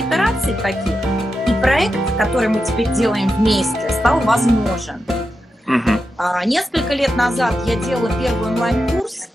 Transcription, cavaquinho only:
0.00 0.11 E4 medium
0.00 0.12 A#4 medium
0.00 0.12 C5 medium
0.00 0.13 E5 medium
0.12 0.25 E4 soft
0.12 0.26 A#4 soft
0.12 0.26 C5 medium
0.12 0.26 E5 medium
0.26 0.36 E4 medium
0.26 0.37 A#4 medium
0.26 0.36 C5 medium
0.26 0.37 E5 medium
0.59 0.87 A#4 soft
0.59 0.87 C5 soft
0.59 0.86 E5 soft
0.87 1.02 A#4 soft
0.87 1.02 C5 soft
0.87 1.02 E5 soft
1.03 1.31 E4 medium
1.03 1.32 A#4 medium
1.03 1.33 C5 medium
1.03 1.33 E5 medium
1.32 1.46 E4 soft
1.32 1.45 A#4 soft
1.32 1.46 C5 soft
1.32 1.46 E5 medium
1.47 1.57 E4 medium
1.47 1.57 A#4 medium
1.47 1.57 C5 medium
1.47 1.57 E5 medium
1.63 1.77 E4 medium
1.63 1.78 A#4 medium
1.63 1.78 C5 medium
1.63 1.78 E5 medium
1.79 1.91 A#4 soft
1.79 1.92 C5 soft
1.79 1.93 E5 soft
1.93 2.07 E4 medium
1.93 2.07 A#4 medium
1.93 2.06 C5 medium
1.93 2.05 E5 medium
2.07 2.22 A#4 soft
2.07 2.22 C5 soft
2.07 2.22 E5 soft
2.24 2.52 E4 medium
2.24 2.52 A4 medium
2.24 2.52 C5 medium
2.24 2.53 F5 medium
2.53 2.65 E4 soft
2.53 2.66 A4 soft
2.53 2.66 C5 medium
2.53 2.66 F5 medium
2.66 2.77 E4 medium
2.66 2.77 A4 medium
2.66 2.77 C5 medium
2.66 2.77 F5 medium
2.98 3.27 A4 soft
2.98 3.27 C5 soft
2.98 3.25 F5 soft
3.27 3.43 A4 soft
3.27 3.43 C5 soft
3.27 3.42 F5 soft
3.44 3.72 E4 medium
3.44 3.72 A4 medium
3.44 3.72 C5 medium
3.44 3.73 F5 medium
3.73 3.86 E4 soft
3.73 3.87 A4 soft
3.73 3.87 C5 medium
3.73 3.87 F5 medium
3.87 3.98 E4 medium
3.87 3.98 A4 medium
3.87 3.98 C5 medium
3.87 3.98 F5 medium
4.03 4.18 E4 medium
4.03 4.19 A4 medium
4.03 4.19 C5 medium
4.03 4.19 F5 medium
4.20 4.33 A4 soft
4.20 4.34 C5 soft
4.20 4.34 F5 soft
4.34 4.49 E4 medium
4.34 4.49 A4 medium
4.34 4.48 C5 medium
4.34 4.47 F5 medium
4.48 4.64 A4 soft
4.48 4.64 C5 soft
4.48 4.63 F5 soft
4.65 4.75 C5 loud
4.65 4.75 E5 medium
4.65 4.75 F5 medium
5.09 5.19 C5 medium
5.09 5.20 E5 medium
5.09 5.20 F5 medium
5.86 5.96 C5 medium
5.86 5.96 E5 medium
5.86 5.96 F5 medium
6.77 6.86 C5 medium
6.77 6.86 E5 medium
6.77 6.86 F5 medium
7.07 7.20 E4 medium
7.07 7.21 A4 medium
7.07 7.21 C5 medium
7.07 7.21 F5 medium
7.22 7.34 A4 soft
7.22 7.34 C5 soft
7.22 7.35 F5 soft
7.35 muted cavaquinho stroke soft
7.50 7.80 A4 medium
7.50 7.80 C5 medium
7.50 7.80 F5 medium
7.82 7.94 A4 soft
7.82 7.94 C5 soft
7.82 7.95 F5 soft
7.95 8.10 E4 medium
7.95 8.10 A4 medium
7.95 8.10 C5 medium
7.95 8.09 F5 medium
8.10 8.26 A4 medium
8.10 8.25 C5 medium
8.10 8.25 F5 medium
8.27 8.41 E4 medium
8.27 8.41 A4 medium
8.27 8.42 C5 medium
8.27 8.42 F5 medium
8.43 muted cavaquinho stroke soft
8.56 8.71 E4 soft
8.56 8.71 A4 soft
8.56 8.70 C5 medium
8.56 8.70 F5 soft
8.71 9.00 A4 medium
8.71 9.00 C5 medium
8.71 9.00 F5 medium

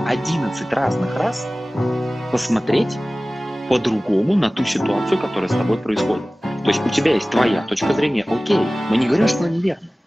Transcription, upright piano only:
0.00 0.81 C#2 medium
0.00 0.81 C#3 medium
0.00 0.81 F#3 medium
0.00 0.82 A3 soft
0.00 0.82 F#4 medium
0.83 1.73 B1 medium
0.83 1.73 B2 medium
0.83 1.72 D3 medium
0.83 1.73 F#3 medium
0.83 1.74 B3 medium
0.88 1.75 F#4 medium
1.75 2.65 B1 medium
1.75 2.65 B2 medium
1.75 2.64 D#3 medium
1.75 2.65 F#3 soft
1.75 2.66 B3 medium
1.79 2.66 F#4 medium
2.67 4.47 C#2 medium
2.67 4.47 C#3 medium
2.67 4.47 F3 soft
2.67 4.47 G#3 medium
2.67 4.48 F4 medium
4.57 4.77 F#2 soft
4.57 4.76 C#3 soft
4.57 4.77 F#3 soft
4.57 4.77 A3 soft
4.57 4.77 E4 soft
4.78 5.47 C#2 medium
4.78 5.47 C#3 medium
4.78 5.46 F#3 medium
4.78 5.47 A3 medium
4.78 5.48 E4 medium
5.50 5.70 B1 medium
5.50 5.70 B2 medium
5.50 5.70 D3 medium
5.50 5.70 F#3 medium
5.50 5.70 B3 medium
5.50 5.70 F#4 medium
5.96 6.16 F#1 medium
5.96 6.16 F#2 medium
5.96 6.16 D3 medium
5.96 6.16 F#3 medium
5.96 6.16 B3 medium
5.96 6.16 F#4 medium
6.43 6.63 C#2 medium
6.43 6.63 C#3 soft
6.43 6.63 F3 soft
6.43 6.63 G#3 soft
6.43 6.63 F4 soft
6.64 7.32 G#1 medium
6.64 7.32 G#2 medium
6.64 7.31 C#3 medium
6.64 7.32 F3 medium
6.64 7.33 G#3 medium
6.69 7.33 F4 medium
7.35 7.55 A1 medium
7.35 7.55 A2 medium
7.35 7.55 C#3 medium
7.35 7.55 G3 medium
7.35 7.55 A3 medium
7.35 7.55 E4 medium
7.81 8.01 E1 medium
7.81 8.01 E2 medium
7.81 8.01 C#3 medium
7.81 8.01 G3 medium
7.81 8.01 A3 medium
7.81 8.01 E4 medium
8.27 8.47 D2 soft
8.27 8.47 D3 medium
8.27 8.47 F#3 soft
8.27 8.47 A3 soft
8.27 8.47 F#4 soft
8.48 9.17 A1 medium
8.48 9.17 A2 medium
8.48 9.16 D3 medium
8.48 9.17 F#3 medium
8.48 9.17 A3 medium
8.53 9.18 F#4 medium
9.20 9.40 D2 medium
9.20 9.40 D3 medium
9.20 9.40 B3 medium
9.20 9.40 C#4 medium
9.20 9.40 F#4 medium

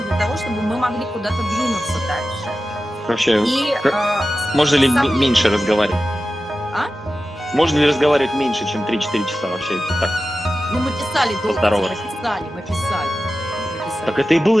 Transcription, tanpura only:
0.00 1.73 D#2 medium
0.00 0.10 G#2 medium
0.00 0.65 D#3 medium
0.11 2.27 G#2 medium
0.65 1.18 D#3 medium
1.18 2.81 D#3 medium
1.73 3.87 D#2 medium
2.28 4.39 G#2 medium
2.81 3.33 D#3 medium
3.33 4.92 D#3 medium
3.87 5.99 D#2 medium
4.39 6.50 G#2 medium
4.92 5.44 D#3 medium
5.44 7.03 D#3 medium
5.99 8.05 D#2 medium
6.50 8.59 G#2 medium
7.03 7.54 D#3 medium
7.54 9.11 D#3 medium
8.06 10.15 D#2 medium
8.60 10.65 G#2 medium
9.11 9.63 D#3 medium
9.63 11.16 D#3 medium
10.15 12.21 D#2 medium
10.65 12.74 G#2 medium
11.16 11.70 D#3 medium
11.70 13.24 D#3 medium
12.22 14.25 D#2 medium
12.74 14.47 G#2 medium
13.24 13.77 D#3 medium
13.77 14.47 D#3 medium
14.25 14.47 D#2 medium

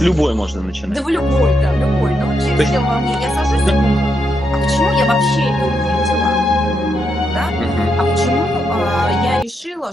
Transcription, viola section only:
0.00 0.88 F3 medium
0.00 0.92 C#4 medium
1.12 1.38 G#3 medium
1.12 1.38 C#4 medium
1.41 1.68 F3 medium
1.41 1.68 F4 medium
1.66 1.93 G#3 medium
1.66 1.94 C#4 medium
1.95 2.21 F3 medium
1.95 2.21 F4 medium
2.21 2.45 G#3 medium
2.21 2.45 C#4 medium
2.47 2.73 F3 medium
2.47 2.73 F4 medium
2.72 2.99 G#3 medium
2.72 2.99 C#4 medium
3.00 3.27 F3 medium
3.00 3.27 F4 medium
3.26 3.53 G#3 medium
3.26 3.52 C#4 medium
3.55 3.84 F3 medium
3.55 3.84 F4 medium
3.83 4.13 G#3 medium
3.83 4.13 C#4 medium
4.13 4.41 F3 medium
4.13 4.41 F4 medium
4.41 4.66 G#3 medium
4.41 4.66 C#4 medium
4.68 4.93 F3 medium
4.68 4.93 F4 medium
4.92 5.18 G#3 medium
4.92 5.18 C#4 medium
5.18 5.43 F3 medium
5.18 5.44 F4 medium
5.44 5.67 G#3 medium
5.44 5.67 C4 medium
5.69 5.94 F#3 medium
5.69 5.94 D#4 medium
5.93 6.19 G#3 medium
5.93 6.20 C4 medium
6.20 6.45 F#3 medium
6.20 6.45 D#4 medium
6.44 6.68 G#3 medium
6.44 6.69 C4 medium
6.70 6.96 F#3 medium
6.70 6.96 D#4 medium
6.95 7.22 G#3 medium
6.95 7.22 C4 medium
7.21 7.47 F#3 medium
7.21 7.47 D#4 medium
7.47 7.71 G#3 medium
7.47 7.71 C#4 medium
7.73 8.00 F3 medium
7.73 7.99 F4 medium
7.99 8.25 G#3 medium
7.99 8.26 C#4 medium
8.25 8.51 F3 medium
8.25 8.51 F4 medium
8.53 8.76 G#3 medium
8.53 8.76 C#4 medium
8.77 9.03 F3 medium
8.77 9.03 F4 medium
9.03 9.29 G#3 medium
9.03 9.29 C#4 medium
9.29 9.43 F3 medium
9.29 9.43 F4 medium

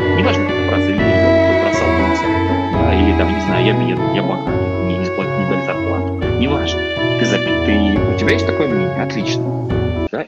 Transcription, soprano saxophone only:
0.00 0.23 B4 medium
0.23 0.47 C#5 medium
0.49 0.95 D5 medium
0.99 1.70 E5 loud
1.74 2.00 C#5 medium
1.99 2.26 B4 medium
2.25 2.76 A4 medium
2.74 3.98 G#4 medium
3.99 4.45 A4 medium
4.49 6.04 C#5 medium
6.21 7.92 D5 medium
7.96 9.39 C#5 medium
9.70 10.07 D5 loud

